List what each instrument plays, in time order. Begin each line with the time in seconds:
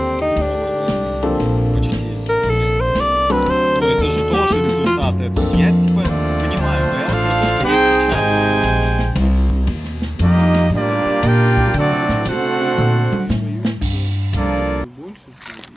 Already playing: upright bass D#2, trombone section D3 D4 G4 A4, tenor saxophone C4
0.19 tenor saxophone D#4, ride
0.36 upright bass D2, ride
0.42 tenor saxophone D4
0.88 upright bass C2, snare, hi-hat pedal, ride
1.23 grand piano F3 A#3 C4 D4 A4, ride
1.40 upright bass A#1, trombone section C3 A#3, snare, ride
1.75 kick
1.92 upright bass A1, snare, hi-hat pedal, ride
2.26 tenor saxophone A#4, ride
2.43 upright bass A#1, ride
2.50 tenor saxophone A4
2.81 tenor saxophone C5
2.95 upright bass C2, snare, hi-hat pedal, ride
3.01 tenor saxophone D5
3.30 grand piano F#3 A3 C4 D4 A4, tenor saxophone B4, ride
3.46 upright bass D2, trombone section A3 D4 F#4, tenor saxophone C5, ride
3.82 tenor saxophone A#4
3.98 upright bass D#2, tenor saxophone A4, hi-hat pedal
4.16 snare
4.33 tenor saxophone G4, snare
4.50 upright bass F2, trombone section D#3 A3 F4, tenor saxophone A4, snare
4.68 snare
4.85 tenor saxophone F4, snare
5.01 upright bass F#2, snare, hi-hat pedal
5.36 grand piano F3 A#3 C4 D4 A4, kick, crash
5.53 upright bass F2
5.88 ride
6.02 upright bass D#2, trombone section F3 A3 D4, trumpet section C5, hi-hat pedal, ride
6.07 trumpet section C4 F4 A4 D5
6.40 ride
6.56 upright bass D2, trombone section F3 A3 C4, trumpet section A3 D4 F4 C5, ride
6.91 muted upright bass stroke
7.08 upright bass A1, trombone section A3 D4 F4, trumpet section D4 A4 C5 F5, hi-hat pedal, ride
7.43 snare, ride
7.59 upright bass C2, trombone section C4 D#4 G#4, trumpet section C5, ride
7.63 trumpet section D#4 G#4 G5
7.95 ride
8.11 upright bass G#1, trombone section C3 D#3 G#3, trumpet section D#4 C5 G5 G#5, hi-hat pedal, ride
8.63 upright bass A#1, ride
8.81 snare
8.99 snare
9.15 upright bass C2, hi-hat pedal, ride
9.50 kick
9.67 upright bass D#2, ride
9.84 snare
10.02 snare
10.19 upright bass F2, trombone section G3 A#3 D#4, trumpet section A#3 F4 G4 D#5, hi-hat pedal, ride
10.38 snare
10.54 snare, ride
10.70 upright bass A2, trombone section G3 A#3 D4
10.74 trumpet section A#3 F4 G4 D5
11.05 muted upright bass stroke
11.23 upright bass A#2, trombone section A#3 D4 G4, trumpet section F4 A#4 D5 G5, hi-hat pedal, ride
11.57 kick
11.74 upright bass D3, trombone section F#3 A3 D4, trumpet section C4 F#4 A4 D5, ride
11.91 upright bass C3
12.09 upright bass A2, snare
12.25 upright bass C3, trombone section A3 C4 F#4, trumpet section D4 A4 C5 F#5, hi-hat pedal, ride
12.78 upright bass A#2, mid tom
13.12 muted upright bass stroke, high tom
13.29 upright bass A2, snare, hi-hat pedal
13.65 snare
13.81 upright bass G2, kick, crash
14.33 upright bass C2, trombone section F3 A#3 D4, trumpet section A#3 F4 A4 D5, hi-hat pedal, ride